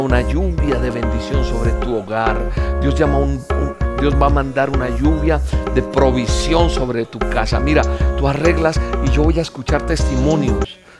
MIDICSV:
0, 0, Header, 1, 6, 480
1, 0, Start_track
1, 0, Tempo, 618557
1, 77, Time_signature, 4, 2, 24, 8
1, 8261, End_track
2, 0, Start_track
2, 0, Title_t, "Steel pan"
2, 0, Program_c, 0, 114
2, 8132, Note_on_c, 0, 67, 70
2, 8215, Note_off_c, 0, 67, 0
2, 8261, End_track
3, 0, Start_track
3, 0, Title_t, "Synth stab"
3, 0, Program_c, 1, 62
3, 74, Note_on_c, 1, 55, 93
3, 76, Note_on_c, 1, 63, 86
3, 79, Note_on_c, 1, 72, 104
3, 245, Note_off_c, 1, 55, 0
3, 246, Note_off_c, 1, 63, 0
3, 247, Note_off_c, 1, 72, 0
3, 449, Note_on_c, 1, 55, 76
3, 451, Note_on_c, 1, 63, 70
3, 454, Note_on_c, 1, 72, 85
3, 771, Note_off_c, 1, 55, 0
3, 772, Note_off_c, 1, 63, 0
3, 773, Note_off_c, 1, 72, 0
3, 795, Note_on_c, 1, 55, 75
3, 797, Note_on_c, 1, 63, 72
3, 800, Note_on_c, 1, 72, 85
3, 1019, Note_off_c, 1, 55, 0
3, 1020, Note_off_c, 1, 63, 0
3, 1022, Note_off_c, 1, 72, 0
3, 1035, Note_on_c, 1, 56, 92
3, 1038, Note_on_c, 1, 65, 85
3, 1040, Note_on_c, 1, 72, 100
3, 1259, Note_off_c, 1, 56, 0
3, 1261, Note_off_c, 1, 65, 0
3, 1262, Note_off_c, 1, 72, 0
3, 1275, Note_on_c, 1, 56, 79
3, 1278, Note_on_c, 1, 65, 70
3, 1280, Note_on_c, 1, 72, 82
3, 1446, Note_off_c, 1, 56, 0
3, 1447, Note_off_c, 1, 65, 0
3, 1448, Note_off_c, 1, 72, 0
3, 1755, Note_on_c, 1, 56, 73
3, 1757, Note_on_c, 1, 65, 68
3, 1760, Note_on_c, 1, 72, 80
3, 1925, Note_off_c, 1, 56, 0
3, 1927, Note_off_c, 1, 65, 0
3, 1928, Note_off_c, 1, 72, 0
3, 1995, Note_on_c, 1, 56, 93
3, 1997, Note_on_c, 1, 65, 83
3, 1999, Note_on_c, 1, 73, 102
3, 2338, Note_off_c, 1, 56, 0
3, 2339, Note_off_c, 1, 65, 0
3, 2340, Note_off_c, 1, 73, 0
3, 2369, Note_on_c, 1, 56, 76
3, 2371, Note_on_c, 1, 65, 68
3, 2373, Note_on_c, 1, 73, 85
3, 2520, Note_off_c, 1, 56, 0
3, 2521, Note_off_c, 1, 65, 0
3, 2522, Note_off_c, 1, 73, 0
3, 2715, Note_on_c, 1, 56, 74
3, 2717, Note_on_c, 1, 65, 67
3, 2720, Note_on_c, 1, 73, 82
3, 2885, Note_off_c, 1, 56, 0
3, 2886, Note_off_c, 1, 65, 0
3, 2888, Note_off_c, 1, 73, 0
3, 2955, Note_on_c, 1, 58, 88
3, 2957, Note_on_c, 1, 65, 81
3, 2959, Note_on_c, 1, 73, 100
3, 3179, Note_off_c, 1, 58, 0
3, 3180, Note_off_c, 1, 65, 0
3, 3181, Note_off_c, 1, 73, 0
3, 3194, Note_on_c, 1, 58, 77
3, 3197, Note_on_c, 1, 65, 70
3, 3199, Note_on_c, 1, 73, 83
3, 3365, Note_off_c, 1, 58, 0
3, 3366, Note_off_c, 1, 65, 0
3, 3367, Note_off_c, 1, 73, 0
3, 3674, Note_on_c, 1, 58, 75
3, 3676, Note_on_c, 1, 65, 70
3, 3678, Note_on_c, 1, 73, 86
3, 3845, Note_off_c, 1, 58, 0
3, 3846, Note_off_c, 1, 65, 0
3, 3847, Note_off_c, 1, 73, 0
3, 3914, Note_on_c, 1, 55, 89
3, 3916, Note_on_c, 1, 63, 84
3, 3919, Note_on_c, 1, 72, 99
3, 4085, Note_off_c, 1, 55, 0
3, 4086, Note_off_c, 1, 63, 0
3, 4087, Note_off_c, 1, 72, 0
3, 4288, Note_on_c, 1, 55, 79
3, 4291, Note_on_c, 1, 63, 68
3, 4293, Note_on_c, 1, 72, 83
3, 4610, Note_off_c, 1, 55, 0
3, 4611, Note_off_c, 1, 63, 0
3, 4613, Note_off_c, 1, 72, 0
3, 4634, Note_on_c, 1, 55, 77
3, 4636, Note_on_c, 1, 63, 68
3, 4638, Note_on_c, 1, 72, 81
3, 4859, Note_off_c, 1, 55, 0
3, 4860, Note_off_c, 1, 63, 0
3, 4861, Note_off_c, 1, 72, 0
3, 4874, Note_on_c, 1, 56, 88
3, 4877, Note_on_c, 1, 65, 86
3, 4879, Note_on_c, 1, 72, 103
3, 5099, Note_off_c, 1, 56, 0
3, 5100, Note_off_c, 1, 65, 0
3, 5101, Note_off_c, 1, 72, 0
3, 5114, Note_on_c, 1, 56, 79
3, 5116, Note_on_c, 1, 65, 71
3, 5119, Note_on_c, 1, 72, 89
3, 5285, Note_off_c, 1, 56, 0
3, 5286, Note_off_c, 1, 65, 0
3, 5287, Note_off_c, 1, 72, 0
3, 5595, Note_on_c, 1, 56, 76
3, 5597, Note_on_c, 1, 65, 68
3, 5600, Note_on_c, 1, 72, 81
3, 5765, Note_off_c, 1, 56, 0
3, 5767, Note_off_c, 1, 65, 0
3, 5768, Note_off_c, 1, 72, 0
3, 5834, Note_on_c, 1, 56, 97
3, 5836, Note_on_c, 1, 65, 88
3, 5839, Note_on_c, 1, 73, 101
3, 6178, Note_off_c, 1, 56, 0
3, 6179, Note_off_c, 1, 65, 0
3, 6180, Note_off_c, 1, 73, 0
3, 6209, Note_on_c, 1, 56, 78
3, 6211, Note_on_c, 1, 65, 71
3, 6213, Note_on_c, 1, 73, 82
3, 6360, Note_off_c, 1, 56, 0
3, 6361, Note_off_c, 1, 65, 0
3, 6362, Note_off_c, 1, 73, 0
3, 6554, Note_on_c, 1, 56, 76
3, 6556, Note_on_c, 1, 65, 73
3, 6559, Note_on_c, 1, 73, 88
3, 6725, Note_off_c, 1, 56, 0
3, 6726, Note_off_c, 1, 65, 0
3, 6727, Note_off_c, 1, 73, 0
3, 6794, Note_on_c, 1, 58, 89
3, 6796, Note_on_c, 1, 65, 84
3, 6799, Note_on_c, 1, 73, 103
3, 7019, Note_off_c, 1, 58, 0
3, 7020, Note_off_c, 1, 65, 0
3, 7021, Note_off_c, 1, 73, 0
3, 7034, Note_on_c, 1, 58, 80
3, 7036, Note_on_c, 1, 65, 70
3, 7038, Note_on_c, 1, 73, 85
3, 7205, Note_off_c, 1, 58, 0
3, 7206, Note_off_c, 1, 65, 0
3, 7207, Note_off_c, 1, 73, 0
3, 7515, Note_on_c, 1, 58, 77
3, 7517, Note_on_c, 1, 65, 66
3, 7520, Note_on_c, 1, 73, 85
3, 7685, Note_off_c, 1, 58, 0
3, 7687, Note_off_c, 1, 65, 0
3, 7688, Note_off_c, 1, 73, 0
3, 7754, Note_on_c, 1, 55, 92
3, 7757, Note_on_c, 1, 63, 85
3, 7759, Note_on_c, 1, 72, 101
3, 8098, Note_off_c, 1, 55, 0
3, 8099, Note_off_c, 1, 63, 0
3, 8100, Note_off_c, 1, 72, 0
3, 8129, Note_on_c, 1, 55, 75
3, 8131, Note_on_c, 1, 63, 73
3, 8134, Note_on_c, 1, 72, 88
3, 8261, Note_off_c, 1, 55, 0
3, 8261, Note_off_c, 1, 63, 0
3, 8261, Note_off_c, 1, 72, 0
3, 8261, End_track
4, 0, Start_track
4, 0, Title_t, "Analog synth pad"
4, 0, Program_c, 2, 89
4, 7756, Note_on_c, 2, 51, 74
4, 7756, Note_on_c, 2, 55, 65
4, 7756, Note_on_c, 2, 60, 79
4, 8261, Note_off_c, 2, 51, 0
4, 8261, Note_off_c, 2, 55, 0
4, 8261, Note_off_c, 2, 60, 0
4, 8261, End_track
5, 0, Start_track
5, 0, Title_t, "Sub bass"
5, 0, Program_c, 3, 38
5, 77, Note_on_c, 3, 36, 104
5, 395, Note_off_c, 3, 36, 0
5, 452, Note_on_c, 3, 34, 97
5, 656, Note_off_c, 3, 34, 0
5, 796, Note_on_c, 3, 36, 98
5, 911, Note_off_c, 3, 36, 0
5, 1038, Note_on_c, 3, 29, 107
5, 1445, Note_off_c, 3, 29, 0
5, 1757, Note_on_c, 3, 29, 87
5, 1961, Note_off_c, 3, 29, 0
5, 1997, Note_on_c, 3, 37, 118
5, 2315, Note_off_c, 3, 37, 0
5, 2372, Note_on_c, 3, 36, 94
5, 2575, Note_off_c, 3, 36, 0
5, 2717, Note_on_c, 3, 37, 96
5, 2831, Note_off_c, 3, 37, 0
5, 2957, Note_on_c, 3, 34, 108
5, 3365, Note_off_c, 3, 34, 0
5, 3678, Note_on_c, 3, 34, 97
5, 3881, Note_off_c, 3, 34, 0
5, 3917, Note_on_c, 3, 36, 109
5, 4235, Note_off_c, 3, 36, 0
5, 4292, Note_on_c, 3, 34, 93
5, 4496, Note_off_c, 3, 34, 0
5, 4637, Note_on_c, 3, 36, 93
5, 4751, Note_off_c, 3, 36, 0
5, 4877, Note_on_c, 3, 29, 112
5, 5285, Note_off_c, 3, 29, 0
5, 5597, Note_on_c, 3, 29, 83
5, 5801, Note_off_c, 3, 29, 0
5, 5837, Note_on_c, 3, 37, 113
5, 6155, Note_off_c, 3, 37, 0
5, 6212, Note_on_c, 3, 36, 96
5, 6415, Note_off_c, 3, 36, 0
5, 6557, Note_on_c, 3, 37, 97
5, 6671, Note_off_c, 3, 37, 0
5, 6797, Note_on_c, 3, 34, 106
5, 7205, Note_off_c, 3, 34, 0
5, 7517, Note_on_c, 3, 34, 93
5, 7721, Note_off_c, 3, 34, 0
5, 7757, Note_on_c, 3, 36, 106
5, 7961, Note_off_c, 3, 36, 0
5, 8132, Note_on_c, 3, 37, 94
5, 8261, Note_off_c, 3, 37, 0
5, 8261, End_track
6, 0, Start_track
6, 0, Title_t, "Drums"
6, 77, Note_on_c, 9, 36, 107
6, 155, Note_off_c, 9, 36, 0
6, 452, Note_on_c, 9, 36, 96
6, 529, Note_off_c, 9, 36, 0
6, 558, Note_on_c, 9, 37, 89
6, 636, Note_off_c, 9, 37, 0
6, 797, Note_on_c, 9, 37, 82
6, 875, Note_off_c, 9, 37, 0
6, 1037, Note_on_c, 9, 36, 91
6, 1115, Note_off_c, 9, 36, 0
6, 1279, Note_on_c, 9, 36, 90
6, 1357, Note_off_c, 9, 36, 0
6, 1413, Note_on_c, 9, 37, 88
6, 1490, Note_off_c, 9, 37, 0
6, 1757, Note_on_c, 9, 37, 101
6, 1835, Note_off_c, 9, 37, 0
6, 1997, Note_on_c, 9, 36, 106
6, 2075, Note_off_c, 9, 36, 0
6, 2717, Note_on_c, 9, 37, 82
6, 2795, Note_off_c, 9, 37, 0
6, 2957, Note_on_c, 9, 36, 87
6, 3035, Note_off_c, 9, 36, 0
6, 3092, Note_on_c, 9, 37, 96
6, 3169, Note_off_c, 9, 37, 0
6, 3200, Note_on_c, 9, 36, 87
6, 3277, Note_off_c, 9, 36, 0
6, 3331, Note_on_c, 9, 36, 88
6, 3409, Note_off_c, 9, 36, 0
6, 3678, Note_on_c, 9, 36, 92
6, 3678, Note_on_c, 9, 37, 104
6, 3755, Note_off_c, 9, 36, 0
6, 3756, Note_off_c, 9, 37, 0
6, 3917, Note_on_c, 9, 36, 106
6, 3995, Note_off_c, 9, 36, 0
6, 4292, Note_on_c, 9, 36, 94
6, 4369, Note_off_c, 9, 36, 0
6, 4398, Note_on_c, 9, 37, 88
6, 4476, Note_off_c, 9, 37, 0
6, 4638, Note_on_c, 9, 37, 84
6, 4715, Note_off_c, 9, 37, 0
6, 4877, Note_on_c, 9, 36, 90
6, 4955, Note_off_c, 9, 36, 0
6, 5119, Note_on_c, 9, 36, 90
6, 5197, Note_off_c, 9, 36, 0
6, 5252, Note_on_c, 9, 37, 88
6, 5330, Note_off_c, 9, 37, 0
6, 5597, Note_on_c, 9, 37, 105
6, 5675, Note_off_c, 9, 37, 0
6, 5837, Note_on_c, 9, 36, 108
6, 5914, Note_off_c, 9, 36, 0
6, 6077, Note_on_c, 9, 42, 70
6, 6154, Note_off_c, 9, 42, 0
6, 6211, Note_on_c, 9, 36, 88
6, 6289, Note_off_c, 9, 36, 0
6, 6557, Note_on_c, 9, 37, 80
6, 6558, Note_on_c, 9, 42, 77
6, 6635, Note_off_c, 9, 37, 0
6, 6635, Note_off_c, 9, 42, 0
6, 6797, Note_on_c, 9, 36, 87
6, 6875, Note_off_c, 9, 36, 0
6, 6931, Note_on_c, 9, 37, 96
6, 7009, Note_off_c, 9, 37, 0
6, 7035, Note_on_c, 9, 42, 62
6, 7039, Note_on_c, 9, 36, 88
6, 7113, Note_off_c, 9, 42, 0
6, 7117, Note_off_c, 9, 36, 0
6, 7171, Note_on_c, 9, 36, 88
6, 7248, Note_off_c, 9, 36, 0
6, 7515, Note_on_c, 9, 42, 81
6, 7518, Note_on_c, 9, 36, 92
6, 7518, Note_on_c, 9, 37, 103
6, 7592, Note_off_c, 9, 42, 0
6, 7595, Note_off_c, 9, 36, 0
6, 7595, Note_off_c, 9, 37, 0
6, 7757, Note_on_c, 9, 36, 102
6, 7757, Note_on_c, 9, 49, 92
6, 7757, Note_on_c, 9, 82, 77
6, 7834, Note_off_c, 9, 36, 0
6, 7834, Note_off_c, 9, 82, 0
6, 7835, Note_off_c, 9, 49, 0
6, 7891, Note_on_c, 9, 82, 54
6, 7968, Note_off_c, 9, 82, 0
6, 7997, Note_on_c, 9, 42, 68
6, 7997, Note_on_c, 9, 82, 52
6, 8075, Note_off_c, 9, 42, 0
6, 8075, Note_off_c, 9, 82, 0
6, 8131, Note_on_c, 9, 82, 73
6, 8132, Note_on_c, 9, 36, 91
6, 8209, Note_off_c, 9, 36, 0
6, 8209, Note_off_c, 9, 82, 0
6, 8261, End_track
0, 0, End_of_file